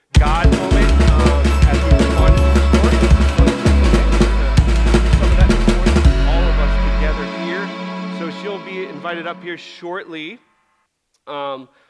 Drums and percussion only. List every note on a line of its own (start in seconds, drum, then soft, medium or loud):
0.14 kick loud
0.14 ride medium
0.25 snare medium
0.35 ride medium
0.44 kick medium
0.52 snare loud
0.52 ride medium
0.62 snare soft
0.71 snare soft
0.71 ride medium
0.80 snare medium
0.89 ride medium
0.99 snare medium
1.08 kick loud
1.08 ride medium
1.18 snare medium
1.25 snare loud
1.25 ride medium
1.44 snare medium
1.44 ride medium
1.54 ride soft
1.62 kick loud
1.62 ride medium
1.73 snare medium
1.81 ride medium
1.91 kick medium
1.99 snare loud
1.99 ride medium
2.09 snare medium
2.18 ride medium
2.28 kick medium
2.37 ride loud
2.55 snare medium
2.55 ride medium
2.73 snare loud
2.73 ride medium
2.83 snare loud
2.83 ride medium
2.91 snare loud
2.91 ride medium
3.01 snare loud
3.01 ride medium
3.10 kick loud
3.10 ride medium
3.20 snare medium
3.28 ride medium
3.38 kick loud
3.47 snare loud
3.47 ride loud
3.57 snare soft
3.65 snare loud
3.65 ride medium
3.84 snare medium
3.84 ride medium
3.93 snare loud
3.93 ride medium
4.12 snare medium
4.12 ride medium
4.20 snare loud
4.20 ride medium
4.57 kick loud
4.57 ride medium
4.67 snare medium
4.76 ride medium
4.86 snare soft
4.94 snare loud
4.94 ride loud
5.05 snare medium
5.13 kick loud
5.13 ride medium
5.22 snare medium
5.32 ride medium
5.41 kick medium
5.49 snare loud
5.49 ride medium
5.59 snare soft
5.68 snare loud
5.68 ride medium
5.86 snare loud
5.86 ride medium
5.96 snare loud
5.96 ride medium
6.04 kick loud
6.04 crash medium